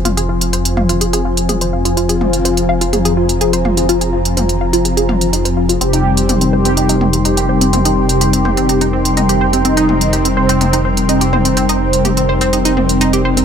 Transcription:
<<
  \new Staff \with { instrumentName = "Ambient pad" } { \time 4/4 \key f \minor \tempo 4 = 125 << { c'''1 | bes''1~ | bes''1 | c'''1~ |
c'''1~ | c'''1~ | c'''1 | } \\ { <f' c'' aes''>1~ | <f' c'' aes''>1~ | <f' c'' aes''>1 | <ees' bes' g''>1~ |
<ees' bes' g''>1~ | <ees' bes' g''>1~ | <ees' bes' g''>1 | } >> }
  \new Staff \with { instrumentName = "Analog polysynth" } { \time 4/4 \key f \minor r1 | r1 | r1 | g'4. g'4. g'4~ |
g'1 | ees'4. c'4. c'4~ | c'1 | }
  \new Staff \with { instrumentName = "Synth arpeggio sound" } { \time 4/4 \key f \minor f'16 aes'16 f'16 r16 c''16 r16 f''16 f'16 aes'16 aes'16 f'16 r16 aes'16 c''16 f''16 f'16 | f'16 aes'16 f'16 r16 c''16 r16 f''16 f'16 aes'16 aes'16 f'16 r16 aes'16 c''16 f''16 f'16 | f'16 aes'16 f'16 r16 c''16 r16 f''16 f'16 aes'16 aes'16 f''16 r16 ees'16 c''16 f'16 f'16 | c'16 ees'16 r8 g'16 c'16 c''16 c'16 ees'16 ees'16 c'16 r16 ees'16 g'16 c''16 c'16 |
c'16 ees'16 r8 g'16 c'16 c''16 c'16 ees'16 ees'16 c'16 r16 ees'16 g'16 c''16 c'16 | c'16 ees'16 r8 g'16 c'16 c''16 c'16 ees'16 ees'16 c'16 r16 ees'16 g'16 c''16 c'16 | c'16 ees'16 r8 g'16 c'16 c''16 c'16 ees'16 ees'16 c'16 r16 ees'16 g'16 c''16 c'16 | }
  \new Staff \with { instrumentName = "Analog synth pad" } { \time 4/4 \key f \minor <f c' f'>1 | <f c' f'>1~ | <f c' f'>1 | <c g c'>1~ |
<c g c'>1 | <c g c'>1~ | <c g c'>1 | }
  \new Staff \with { instrumentName = "Detuned saw bass" } { \clef bass \time 4/4 \key f \minor f,,1~ | f,,1~ | f,,1 | f,,1~ |
f,,1~ | f,,1~ | f,,1 | }
  \new DrumStaff \with { instrumentName = "Drums" } \drummode { \time 4/4 <hh toml>16 hh8 hh16 hh16 hh16 toml16 hh16 hh16 hh8 hh16 <hh toml>16 hh8 hh16 | hh16 hh16 toml16 hh16 hh16 hh8 hh16 <hh toml>16 hh8 hh16 hh16 hh16 toml16 hh16 | hh16 hh8 hh16 <hh toml>16 hh8 hh16 hh16 hh16 toml16 hh16 hh16 hh8 hh16 | hh16 hh8 hh16 <hh toml>16 hh8 hh16 hh16 hh16 toml16 hh16 hh16 hh8 hh16 |
<hh toml>16 hh8 hh16 hh16 hh16 toml16 hh16 hh16 hh8 hh16 <hh toml>16 hh8 hh16 | hh16 hh16 toml16 hh16 hh16 hh8 hh16 <hh toml>16 hh8 hh16 hh16 hh16 toml16 hh16 | hh16 hh8 hh16 <hh toml>16 hh8 hh16 hh16 hh16 toml16 hh16 hh16 hh8 hh16 | }
>>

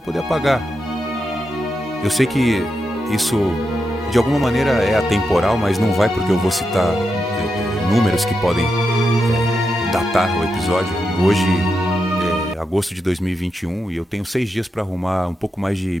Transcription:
<<
  \new Staff \with { instrumentName = "Violin section" } { \time 3/4 \key ees \minor \tempo 4 = 87 aes''4 ges''8 f''8 ees''4 | des''4 ces''4. ces'''8 | bes''4. aes''8 ges''4 | f''4 ees''4 ges''4 |
d'''4 bes''4 aes''4 | ges''4 bes''4 r4 | }
  \new Staff \with { instrumentName = "Viola section" } { \time 3/4 \key ees \minor r4 ees''4 ges'4 | bes'8 aes'8 ges'8 aes'8 bes'8 aes'8 | bes'4 ges'8 aes'8 bes'8 ges'8 | aes'8 bes'8 ces''8 aes'8 des''8 ces''8 |
bes'8 aes'8 bes'8 f'4. | ges'8 aes'8 ges'4 ees''4 | }
  \new Staff \with { instrumentName = "Violin section" } { \time 3/4 \key ees \minor << { ges'4 ges'4 ges'4 | aes'4 aes'2 | bes'2 bes'4 | ces''4 ces''4 ces''4 |
bes'4 bes'2 | bes'4 bes'2 | } \\ { ees'4 ees'4 ees'4 | ees'4 ees'4 f'4 | ges'2 ges'4 | ges'4 ges'4 ges'4 |
f'4 f'2 | ees'4 ees'2 | } >> }
  \new Staff \with { instrumentName = "Cello section" } { \clef bass \time 3/4 \key ees \minor ees,2. | ees,2. | ees,2 ges,4 | aes,2. |
bes,2 aes,4 | ges,2. | }
>>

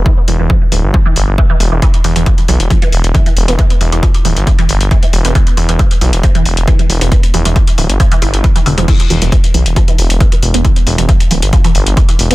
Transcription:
<<
  \new Staff \with { instrumentName = "Synth arpeggio sound" } { \clef bass \time 4/4 \key e \phrygian \tempo 4 = 136 e16 r16 e16 e16 f16 r16 e16 r16 f16 e16 r8 e16 e16 r16 e16 | e16 r16 e16 e16 f16 r16 e16 r16 f16 e16 r8 e16 e16 r16 b16 | e16 r16 e16 e16 f16 r16 e16 r16 f16 e16 r8 e16 e16 r16 b16 | e16 r16 e16 e16 f16 r16 e16 r16 f16 e16 r8 e16 e16 r16 b16 |
e16 r16 e16 e16 f16 r16 e16 r16 f16 e16 e'16 r16 e16 e16 d16 f16 | e16 r16 e16 e16 f16 r16 e16 r16 f16 e16 r8 e16 e16 r16 b16 | e16 r16 e16 e16 f16 r16 e16 r16 f16 e16 r8 e16 e16 r16 b16 | }
  \new Staff \with { instrumentName = "Detuned saw bass" } { \clef bass \time 4/4 \key e \phrygian r8 e,,16 e,,16 r8 d,,16 g,,16 r8 g,,16 g,,16 r8 e,,16 e,,16 | r8 e,,16 e,,16 r8 b,,16 e,,16 r8 e,,16 e,,16 r8 e,,16 e,,16 | r8 e,,16 e,,16 r8 d,,16 g,,16 r8 g,,16 g,,16 r8 e,,16 e,,16 | r8 e,,16 e,,16 r8 b,,16 e,,16 r8 e,,16 e,,16 r8 e,,16 e,,16 |
r8 e,,16 e,,16 r8 d,,16 g,,16 r8 g,,16 g,,16 r8 e,,16 e,,16 | r8 e,,16 e,,16 r8 b,,16 e,,16 r8 e,,16 e,,16 r8 e,,16 e,,16 | r8 e,,16 e,,16 r8 d,,16 g,,16 r8 g,,16 g,,16 r8 e,,16 e,,16 | }
  \new DrumStaff \with { instrumentName = "Drums" } \drummode { \time 4/4 bd8 hho8 bd8 hho8 bd8 hho8 bd8 hho8 | <hh bd>16 hh16 hho16 hh16 <hh bd>16 hh16 hho16 hh16 <hh bd>16 hh16 hho16 hh16 <hh bd>16 hh16 hho16 hh16 | <hh bd>16 hh16 hho16 hh16 <hh bd>16 hh16 hho16 hh16 <hh bd>16 hh16 hho16 hh16 <hh bd>16 hh16 hho16 hh16 | <hh bd>16 hh16 hho16 hh16 <hh bd>16 hh16 hho16 hh16 <hh bd>16 hh16 hho16 hh16 <hh bd>16 hh16 hho16 hh16 |
<hh bd>16 hh16 hho16 hh16 <hh bd>16 hh16 hho16 hh16 <hh bd>16 hh16 hho16 hh16 <hh bd>16 hh16 hho16 hh16 | <cymc hh bd>16 hh16 hho16 hh16 <hh bd>16 hh16 hho16 hh16 <hh bd>16 hh16 hho16 hh16 <hh bd>16 hh16 hho16 hh16 | <hh bd>16 hh16 hho16 hh16 <hh bd>16 hh16 hho16 hh16 <hh bd>16 hh16 hho16 hh16 <hh bd>16 hh16 hho16 hh16 | }
>>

